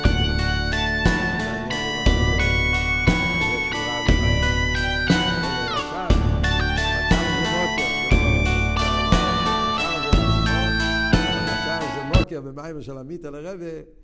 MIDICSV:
0, 0, Header, 1, 6, 480
1, 0, Start_track
1, 0, Key_signature, 2, "major"
1, 0, Tempo, 671892
1, 35, Time_signature, 6, 3, 24, 8
1, 8742, End_track
2, 0, Start_track
2, 0, Title_t, "Lead electric guitar"
2, 0, Program_c, 0, 29
2, 35, Note_on_c, 0, 78, 58
2, 518, Note_off_c, 0, 78, 0
2, 521, Note_on_c, 0, 81, 68
2, 1209, Note_off_c, 0, 81, 0
2, 1221, Note_on_c, 0, 83, 73
2, 1709, Note_off_c, 0, 83, 0
2, 1711, Note_on_c, 0, 85, 77
2, 2184, Note_off_c, 0, 85, 0
2, 2193, Note_on_c, 0, 85, 71
2, 2661, Note_off_c, 0, 85, 0
2, 2664, Note_on_c, 0, 83, 68
2, 2898, Note_off_c, 0, 83, 0
2, 2907, Note_on_c, 0, 83, 65
2, 3393, Note_on_c, 0, 79, 66
2, 3405, Note_off_c, 0, 83, 0
2, 3627, Note_off_c, 0, 79, 0
2, 3629, Note_on_c, 0, 78, 55
2, 4144, Note_off_c, 0, 78, 0
2, 4602, Note_on_c, 0, 81, 66
2, 4717, Note_off_c, 0, 81, 0
2, 4720, Note_on_c, 0, 79, 64
2, 4839, Note_off_c, 0, 79, 0
2, 4841, Note_on_c, 0, 81, 61
2, 5085, Note_off_c, 0, 81, 0
2, 5091, Note_on_c, 0, 83, 68
2, 5535, Note_off_c, 0, 83, 0
2, 5558, Note_on_c, 0, 85, 74
2, 5780, Note_off_c, 0, 85, 0
2, 5792, Note_on_c, 0, 86, 84
2, 6245, Note_off_c, 0, 86, 0
2, 6265, Note_on_c, 0, 74, 70
2, 6984, Note_off_c, 0, 74, 0
2, 6987, Note_on_c, 0, 76, 66
2, 7474, Note_on_c, 0, 79, 66
2, 7486, Note_off_c, 0, 76, 0
2, 7947, Note_off_c, 0, 79, 0
2, 7950, Note_on_c, 0, 78, 58
2, 8404, Note_off_c, 0, 78, 0
2, 8673, Note_on_c, 0, 76, 84
2, 8742, Note_off_c, 0, 76, 0
2, 8742, End_track
3, 0, Start_track
3, 0, Title_t, "Clean electric guitar"
3, 0, Program_c, 1, 27
3, 0, Note_on_c, 1, 74, 61
3, 34, Note_off_c, 1, 74, 0
3, 34, Note_on_c, 1, 74, 60
3, 757, Note_on_c, 1, 71, 56
3, 989, Note_off_c, 1, 71, 0
3, 992, Note_on_c, 1, 69, 52
3, 1472, Note_off_c, 1, 74, 0
3, 1472, Note_on_c, 1, 74, 72
3, 1473, Note_off_c, 1, 69, 0
3, 2195, Note_on_c, 1, 71, 58
3, 2434, Note_off_c, 1, 71, 0
3, 2437, Note_on_c, 1, 69, 51
3, 2916, Note_off_c, 1, 69, 0
3, 2919, Note_off_c, 1, 74, 0
3, 2919, Note_on_c, 1, 74, 69
3, 3640, Note_on_c, 1, 71, 60
3, 3874, Note_off_c, 1, 71, 0
3, 3877, Note_on_c, 1, 69, 52
3, 4356, Note_off_c, 1, 69, 0
3, 4358, Note_off_c, 1, 74, 0
3, 4358, Note_on_c, 1, 74, 61
3, 5080, Note_on_c, 1, 71, 60
3, 5318, Note_off_c, 1, 71, 0
3, 5321, Note_on_c, 1, 69, 53
3, 5798, Note_off_c, 1, 74, 0
3, 5798, Note_on_c, 1, 74, 68
3, 6277, Note_off_c, 1, 74, 0
3, 6518, Note_on_c, 1, 71, 61
3, 6539, Note_off_c, 1, 69, 0
3, 6757, Note_off_c, 1, 71, 0
3, 6761, Note_on_c, 1, 69, 60
3, 7244, Note_on_c, 1, 73, 74
3, 7955, Note_off_c, 1, 69, 0
3, 7958, Note_on_c, 1, 71, 67
3, 7979, Note_off_c, 1, 73, 0
3, 8196, Note_off_c, 1, 71, 0
3, 8199, Note_on_c, 1, 69, 57
3, 8680, Note_on_c, 1, 73, 73
3, 8742, Note_off_c, 1, 69, 0
3, 8742, Note_off_c, 1, 73, 0
3, 8742, End_track
4, 0, Start_track
4, 0, Title_t, "Clean electric guitar"
4, 0, Program_c, 2, 27
4, 0, Note_on_c, 2, 50, 46
4, 0, Note_on_c, 2, 57, 44
4, 0, Note_on_c, 2, 66, 60
4, 36, Note_on_c, 2, 38, 55
4, 276, Note_off_c, 2, 66, 0
4, 279, Note_on_c, 2, 66, 54
4, 510, Note_off_c, 2, 57, 0
4, 518, Note_on_c, 2, 57, 48
4, 752, Note_off_c, 2, 66, 0
4, 754, Note_on_c, 2, 66, 61
4, 990, Note_off_c, 2, 57, 0
4, 999, Note_on_c, 2, 57, 48
4, 1227, Note_off_c, 2, 50, 0
4, 1229, Note_on_c, 2, 50, 49
4, 1473, Note_off_c, 2, 38, 0
4, 1475, Note_on_c, 2, 47, 54
4, 1477, Note_off_c, 2, 57, 0
4, 1709, Note_off_c, 2, 66, 0
4, 1712, Note_on_c, 2, 71, 55
4, 1950, Note_on_c, 2, 66, 52
4, 2185, Note_off_c, 2, 71, 0
4, 2194, Note_on_c, 2, 71, 58
4, 2673, Note_on_c, 2, 62, 48
4, 2675, Note_off_c, 2, 47, 0
4, 2917, Note_on_c, 2, 47, 54
4, 3153, Note_off_c, 2, 71, 0
4, 3162, Note_on_c, 2, 71, 58
4, 3634, Note_off_c, 2, 71, 0
4, 3642, Note_on_c, 2, 71, 60
4, 3730, Note_off_c, 2, 50, 0
4, 3879, Note_off_c, 2, 66, 0
4, 3882, Note_on_c, 2, 66, 48
4, 4116, Note_off_c, 2, 47, 0
4, 4121, Note_off_c, 2, 62, 0
4, 4124, Note_on_c, 2, 62, 50
4, 4359, Note_off_c, 2, 71, 0
4, 4364, Note_on_c, 2, 38, 54
4, 4598, Note_off_c, 2, 66, 0
4, 4598, Note_on_c, 2, 66, 56
4, 4839, Note_off_c, 2, 62, 0
4, 4842, Note_on_c, 2, 57, 50
4, 5070, Note_off_c, 2, 66, 0
4, 5079, Note_on_c, 2, 66, 61
4, 5317, Note_off_c, 2, 57, 0
4, 5320, Note_on_c, 2, 57, 52
4, 5557, Note_on_c, 2, 50, 50
4, 5560, Note_off_c, 2, 38, 0
4, 5802, Note_on_c, 2, 38, 57
4, 6035, Note_off_c, 2, 66, 0
4, 6044, Note_on_c, 2, 66, 54
4, 6278, Note_off_c, 2, 57, 0
4, 6281, Note_on_c, 2, 57, 55
4, 6512, Note_off_c, 2, 66, 0
4, 6520, Note_on_c, 2, 66, 63
4, 6756, Note_off_c, 2, 50, 0
4, 6756, Note_off_c, 2, 57, 0
4, 6759, Note_on_c, 2, 57, 50
4, 6995, Note_on_c, 2, 50, 51
4, 6999, Note_off_c, 2, 38, 0
4, 7235, Note_off_c, 2, 50, 0
4, 7235, Note_on_c, 2, 45, 60
4, 7238, Note_off_c, 2, 66, 0
4, 7479, Note_on_c, 2, 69, 57
4, 7714, Note_on_c, 2, 64, 59
4, 7953, Note_off_c, 2, 69, 0
4, 7956, Note_on_c, 2, 69, 70
4, 8187, Note_off_c, 2, 64, 0
4, 8196, Note_on_c, 2, 64, 58
4, 8435, Note_off_c, 2, 45, 0
4, 8437, Note_off_c, 2, 57, 0
4, 8440, Note_on_c, 2, 61, 54
4, 8681, Note_on_c, 2, 45, 57
4, 8742, Note_off_c, 2, 45, 0
4, 8742, Note_off_c, 2, 61, 0
4, 8742, Note_off_c, 2, 64, 0
4, 8742, Note_off_c, 2, 69, 0
4, 8742, End_track
5, 0, Start_track
5, 0, Title_t, "Fingered electric bass"
5, 0, Program_c, 3, 33
5, 38, Note_on_c, 3, 26, 55
5, 1447, Note_off_c, 3, 26, 0
5, 1476, Note_on_c, 3, 26, 59
5, 2887, Note_off_c, 3, 26, 0
5, 2921, Note_on_c, 3, 26, 56
5, 4329, Note_off_c, 3, 26, 0
5, 4360, Note_on_c, 3, 26, 55
5, 5769, Note_off_c, 3, 26, 0
5, 5801, Note_on_c, 3, 26, 61
5, 7210, Note_off_c, 3, 26, 0
5, 7237, Note_on_c, 3, 33, 60
5, 8648, Note_off_c, 3, 33, 0
5, 8678, Note_on_c, 3, 33, 61
5, 8742, Note_off_c, 3, 33, 0
5, 8742, End_track
6, 0, Start_track
6, 0, Title_t, "Drums"
6, 37, Note_on_c, 9, 36, 70
6, 38, Note_on_c, 9, 42, 55
6, 109, Note_off_c, 9, 36, 0
6, 109, Note_off_c, 9, 42, 0
6, 275, Note_on_c, 9, 42, 44
6, 346, Note_off_c, 9, 42, 0
6, 514, Note_on_c, 9, 42, 44
6, 586, Note_off_c, 9, 42, 0
6, 754, Note_on_c, 9, 36, 57
6, 754, Note_on_c, 9, 38, 77
6, 754, Note_on_c, 9, 42, 58
6, 825, Note_off_c, 9, 36, 0
6, 825, Note_off_c, 9, 38, 0
6, 825, Note_off_c, 9, 42, 0
6, 997, Note_on_c, 9, 42, 47
6, 1068, Note_off_c, 9, 42, 0
6, 1233, Note_on_c, 9, 42, 46
6, 1304, Note_off_c, 9, 42, 0
6, 1472, Note_on_c, 9, 42, 58
6, 1474, Note_on_c, 9, 36, 80
6, 1544, Note_off_c, 9, 42, 0
6, 1545, Note_off_c, 9, 36, 0
6, 1718, Note_on_c, 9, 42, 45
6, 1789, Note_off_c, 9, 42, 0
6, 1959, Note_on_c, 9, 42, 46
6, 2031, Note_off_c, 9, 42, 0
6, 2197, Note_on_c, 9, 36, 54
6, 2198, Note_on_c, 9, 38, 81
6, 2198, Note_on_c, 9, 42, 58
6, 2268, Note_off_c, 9, 36, 0
6, 2270, Note_off_c, 9, 38, 0
6, 2270, Note_off_c, 9, 42, 0
6, 2438, Note_on_c, 9, 42, 41
6, 2510, Note_off_c, 9, 42, 0
6, 2676, Note_on_c, 9, 42, 42
6, 2748, Note_off_c, 9, 42, 0
6, 2919, Note_on_c, 9, 36, 81
6, 2920, Note_on_c, 9, 42, 54
6, 2990, Note_off_c, 9, 36, 0
6, 2991, Note_off_c, 9, 42, 0
6, 3162, Note_on_c, 9, 42, 42
6, 3233, Note_off_c, 9, 42, 0
6, 3403, Note_on_c, 9, 42, 45
6, 3474, Note_off_c, 9, 42, 0
6, 3642, Note_on_c, 9, 38, 83
6, 3642, Note_on_c, 9, 42, 65
6, 3714, Note_off_c, 9, 38, 0
6, 3714, Note_off_c, 9, 42, 0
6, 3880, Note_on_c, 9, 42, 42
6, 3951, Note_off_c, 9, 42, 0
6, 4121, Note_on_c, 9, 42, 43
6, 4193, Note_off_c, 9, 42, 0
6, 4358, Note_on_c, 9, 42, 56
6, 4359, Note_on_c, 9, 36, 80
6, 4430, Note_off_c, 9, 36, 0
6, 4430, Note_off_c, 9, 42, 0
6, 4598, Note_on_c, 9, 42, 49
6, 4669, Note_off_c, 9, 42, 0
6, 4838, Note_on_c, 9, 42, 54
6, 4909, Note_off_c, 9, 42, 0
6, 5079, Note_on_c, 9, 36, 58
6, 5079, Note_on_c, 9, 38, 83
6, 5079, Note_on_c, 9, 42, 67
6, 5150, Note_off_c, 9, 36, 0
6, 5150, Note_off_c, 9, 38, 0
6, 5150, Note_off_c, 9, 42, 0
6, 5318, Note_on_c, 9, 42, 43
6, 5390, Note_off_c, 9, 42, 0
6, 5561, Note_on_c, 9, 42, 50
6, 5632, Note_off_c, 9, 42, 0
6, 5798, Note_on_c, 9, 36, 82
6, 5798, Note_on_c, 9, 42, 66
6, 5869, Note_off_c, 9, 42, 0
6, 5870, Note_off_c, 9, 36, 0
6, 6039, Note_on_c, 9, 42, 49
6, 6110, Note_off_c, 9, 42, 0
6, 6279, Note_on_c, 9, 42, 53
6, 6350, Note_off_c, 9, 42, 0
6, 6517, Note_on_c, 9, 36, 62
6, 6517, Note_on_c, 9, 38, 90
6, 6517, Note_on_c, 9, 42, 62
6, 6589, Note_off_c, 9, 36, 0
6, 6589, Note_off_c, 9, 38, 0
6, 6589, Note_off_c, 9, 42, 0
6, 6756, Note_on_c, 9, 42, 45
6, 6828, Note_off_c, 9, 42, 0
6, 6998, Note_on_c, 9, 42, 46
6, 7070, Note_off_c, 9, 42, 0
6, 7234, Note_on_c, 9, 42, 61
6, 7236, Note_on_c, 9, 36, 80
6, 7305, Note_off_c, 9, 42, 0
6, 7308, Note_off_c, 9, 36, 0
6, 7473, Note_on_c, 9, 42, 43
6, 7544, Note_off_c, 9, 42, 0
6, 7713, Note_on_c, 9, 42, 48
6, 7785, Note_off_c, 9, 42, 0
6, 7952, Note_on_c, 9, 38, 91
6, 7952, Note_on_c, 9, 42, 65
6, 7956, Note_on_c, 9, 36, 67
6, 8024, Note_off_c, 9, 38, 0
6, 8024, Note_off_c, 9, 42, 0
6, 8028, Note_off_c, 9, 36, 0
6, 8193, Note_on_c, 9, 42, 44
6, 8265, Note_off_c, 9, 42, 0
6, 8435, Note_on_c, 9, 42, 43
6, 8506, Note_off_c, 9, 42, 0
6, 8679, Note_on_c, 9, 36, 80
6, 8679, Note_on_c, 9, 42, 62
6, 8742, Note_off_c, 9, 36, 0
6, 8742, Note_off_c, 9, 42, 0
6, 8742, End_track
0, 0, End_of_file